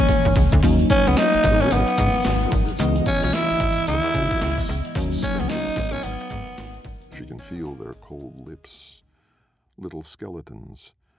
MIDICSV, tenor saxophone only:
0, 0, Header, 1, 2, 480
1, 0, Start_track
1, 0, Tempo, 540541
1, 558, Time_signature, 4, 2, 24, 8
1, 9893, End_track
2, 0, Start_track
2, 0, Title_t, "Tenor saxophone"
2, 0, Program_c, 0, 66
2, 0, Note_on_c, 0, 61, 95
2, 320, Note_off_c, 0, 61, 0
2, 804, Note_on_c, 0, 61, 110
2, 955, Note_on_c, 0, 59, 92
2, 968, Note_off_c, 0, 61, 0
2, 1048, Note_on_c, 0, 63, 110
2, 1061, Note_off_c, 0, 59, 0
2, 1434, Note_on_c, 0, 61, 91
2, 1448, Note_off_c, 0, 63, 0
2, 1527, Note_on_c, 0, 59, 92
2, 1540, Note_off_c, 0, 61, 0
2, 2242, Note_off_c, 0, 59, 0
2, 2728, Note_on_c, 0, 61, 101
2, 2861, Note_off_c, 0, 61, 0
2, 2876, Note_on_c, 0, 61, 90
2, 2966, Note_on_c, 0, 64, 109
2, 2979, Note_off_c, 0, 61, 0
2, 3439, Note_off_c, 0, 64, 0
2, 3444, Note_on_c, 0, 64, 103
2, 4125, Note_off_c, 0, 64, 0
2, 4643, Note_on_c, 0, 61, 99
2, 4789, Note_on_c, 0, 59, 82
2, 4802, Note_off_c, 0, 61, 0
2, 4875, Note_on_c, 0, 63, 108
2, 4889, Note_off_c, 0, 59, 0
2, 5260, Note_on_c, 0, 61, 94
2, 5274, Note_off_c, 0, 63, 0
2, 5356, Note_on_c, 0, 59, 93
2, 5370, Note_off_c, 0, 61, 0
2, 6077, Note_off_c, 0, 59, 0
2, 6564, Note_on_c, 0, 61, 111
2, 6711, Note_on_c, 0, 59, 98
2, 6725, Note_off_c, 0, 61, 0
2, 6807, Note_on_c, 0, 58, 98
2, 6820, Note_off_c, 0, 59, 0
2, 7048, Note_on_c, 0, 56, 87
2, 7061, Note_off_c, 0, 58, 0
2, 8002, Note_off_c, 0, 56, 0
2, 9893, End_track
0, 0, End_of_file